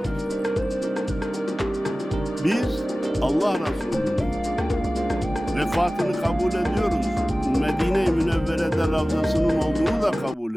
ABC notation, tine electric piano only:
X:1
M:4/4
L:1/16
Q:"Swing 16ths" 1/4=116
K:Cm
V:1 name="Tine electric piano"
[G,CDEB]2 [G,CDEc]3 z [G,CDEB]6 z4 | [G,CDEB]2 z [G,CDEc]3 z [G,CDEB]6 z3 | [A,B,DFB]2 [A,B,_D=DFA]3 z [A,B,_D=DFc]6 z4 | [A,B,DFA]2 z [A,B,DFG]3 z [A,B,DFA]4- [A,B,DFA] [G,=B,^DF^A]3 z |
[G,CDEB]2 [G,CDEF]3 z [G,B,CEB]6 z4 |]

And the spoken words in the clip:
Resulallah. Biz Allah Resulü'nün vefatını kabul ediyoruz. Medine-i Münevvere'de Ravzası'nın olduğunu da kabul